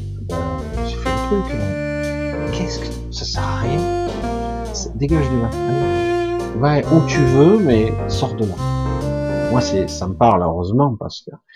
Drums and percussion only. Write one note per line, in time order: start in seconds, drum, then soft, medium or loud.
0.29 closed hi-hat soft
0.58 open hi-hat soft
0.73 open hi-hat soft
1.17 closed hi-hat soft
1.45 open hi-hat soft
1.60 open hi-hat soft
2.03 closed hi-hat soft
2.47 open hi-hat soft
2.76 snare soft
2.91 closed hi-hat soft
3.34 open hi-hat soft
3.78 closed hi-hat soft
4.07 snare soft
4.22 open hi-hat soft
4.65 closed hi-hat soft
5.08 open hi-hat soft
5.37 kick soft
5.52 closed hi-hat soft
5.95 open hi-hat soft
6.39 closed hi-hat soft
6.83 open hi-hat soft
7.27 closed hi-hat soft
7.55 open hi-hat soft
7.70 open hi-hat soft
8.13 closed hi-hat soft
8.42 open hi-hat soft
8.57 open hi-hat soft
9.01 closed hi-hat soft
9.44 open hi-hat soft
9.87 closed hi-hat soft